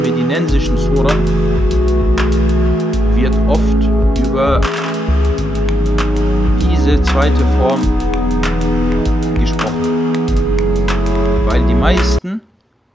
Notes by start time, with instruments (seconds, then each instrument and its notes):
Already playing: ambient pad E3 B3 D#4 G#4
0.04 closed hi-hat
0.35 closed hi-hat
0.48 analog synth bass F#1, ambient pad A3 F#4, kick, closed hi-hat
0.66 closed hi-hat
0.96 closed hi-hat
1.10 clap, closed hi-hat
1.27 closed hi-hat
1.57 kick
1.71 analog synth bass B1, closed hi-hat
1.88 closed hi-hat
2.02 kick
2.19 clap, closed hi-hat
2.32 closed hi-hat
2.49 closed hi-hat
2.80 closed hi-hat
2.93 analog synth bass A1, ambient pad E3 C#4, kick, closed hi-hat
3.33 closed hi-hat
3.55 closed hi-hat
4.02 kick
4.16 kick, closed hi-hat
4.24 closed hi-hat
4.46 kick
4.49 kick
4.52 kick
4.55 kick
4.57 kick
4.61 kick, clap, closed hi-hat
4.67 clap
4.72 clap
4.77 clap, closed hi-hat
4.83 clap
4.87 clap
4.94 closed hi-hat
5.08 analog synth bass C#2
5.25 closed hi-hat
5.38 analog synth bass G#1, ambient pad F#3 B3 D#4 G#4, kick, closed hi-hat
5.55 closed hi-hat
5.69 finger snap
5.86 closed hi-hat
5.99 clap, closed hi-hat
6.17 finger snap, closed hi-hat
6.47 kick
6.61 analog synth bass C#2, closed hi-hat
6.91 kick
7.08 finger snap, clap, closed hi-hat
7.22 closed hi-hat
7.39 closed hi-hat
7.70 finger snap, closed hi-hat
7.72 closed hi-hat
7.76 closed hi-hat
7.79 closed hi-hat
7.81 analog synth bass E1, kick, closed hi-hat
7.83 ambient pad E3, closed hi-hat
8.00 closed hi-hat
8.14 finger snap
8.31 closed hi-hat
8.44 clap, closed hi-hat
8.61 finger snap, closed hi-hat
8.92 finger snap
9.05 kick, closed hi-hat
9.23 closed hi-hat
9.36 finger snap, kick
9.53 closed hi-hat
9.60 clap
9.67 closed hi-hat
9.84 closed hi-hat
10.15 finger snap, closed hi-hat
10.28 analog synth bass F#1, ambient pad F#3 A3 E4, kick, closed hi-hat
10.37 closed hi-hat
10.59 finger snap
10.76 closed hi-hat
10.89 clap, closed hi-hat
11.06 finger snap, closed hi-hat
11.15 finger snap
11.26 finger snap
11.37 kick
11.50 analog synth bass B1, closed hi-hat
11.81 kick
11.98 finger snap, clap, closed hi-hat
12.02 closed hi-hat
12.05 closed hi-hat
12.08 closed hi-hat
12.12 closed hi-hat